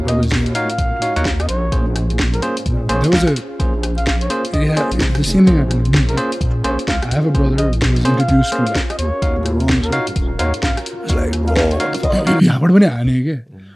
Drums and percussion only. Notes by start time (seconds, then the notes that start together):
0.08 cross-stick, open hi-hat
0.23 closed hi-hat
0.32 kick, snare
0.46 open hi-hat
0.55 open hi-hat
0.70 closed hi-hat
0.78 kick, closed hi-hat
1.02 open hi-hat
1.16 closed hi-hat
1.25 kick, snare
1.40 cross-stick, closed hi-hat
1.49 open hi-hat
1.72 kick, closed hi-hat
1.96 cross-stick, open hi-hat
2.10 closed hi-hat
2.19 kick, snare
2.34 open hi-hat
2.42 open hi-hat
2.57 closed hi-hat
2.66 kick, closed hi-hat
2.89 open hi-hat
3.04 closed hi-hat
3.13 kick, snare
3.27 cross-stick, closed hi-hat
3.36 open hi-hat
3.60 kick, closed hi-hat
3.83 cross-stick, open hi-hat
3.98 closed hi-hat
4.07 kick, snare
4.21 open hi-hat
4.30 open hi-hat
4.45 closed hi-hat
4.53 kick, closed hi-hat
4.77 open hi-hat
4.92 closed hi-hat
5.00 kick, snare
5.15 cross-stick, closed hi-hat
5.24 open hi-hat
5.47 kick, closed hi-hat
5.71 cross-stick, open hi-hat
5.85 closed hi-hat
5.94 kick, snare
6.09 open hi-hat
6.18 open hi-hat
6.32 closed hi-hat
6.41 kick, closed hi-hat
6.64 open hi-hat
6.79 closed hi-hat
6.88 kick, snare
7.02 cross-stick, closed hi-hat
7.11 open hi-hat
7.35 kick, closed hi-hat
7.58 cross-stick, open hi-hat
7.73 closed hi-hat
7.81 kick, snare
7.96 open hi-hat
8.05 open hi-hat
8.20 closed hi-hat
8.28 kick, closed hi-hat
8.52 open hi-hat
8.67 closed hi-hat
8.75 kick, snare
8.90 cross-stick, closed hi-hat
8.99 open hi-hat
9.22 kick, closed hi-hat
9.46 cross-stick, open hi-hat
9.60 closed hi-hat
9.69 kick, snare
9.84 open hi-hat
9.92 open hi-hat
10.07 closed hi-hat
10.16 kick, closed hi-hat
10.39 open hi-hat
10.54 closed hi-hat
10.63 kick, snare
10.77 cross-stick, closed hi-hat
10.86 open hi-hat
11.10 kick, closed hi-hat
11.33 cross-stick, open hi-hat
11.48 closed hi-hat
11.56 kick, snare
11.71 open hi-hat
11.80 open hi-hat
11.94 closed hi-hat
12.03 kick, closed hi-hat
12.27 open hi-hat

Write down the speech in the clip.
brother's here and you want to you want him to ooh. And, uh, there was a yeah, the same thing happened to me. Yeah? I have a brother who was introduced to like the wrong circles. Mm. I was like, bro, what the fuck? Mm.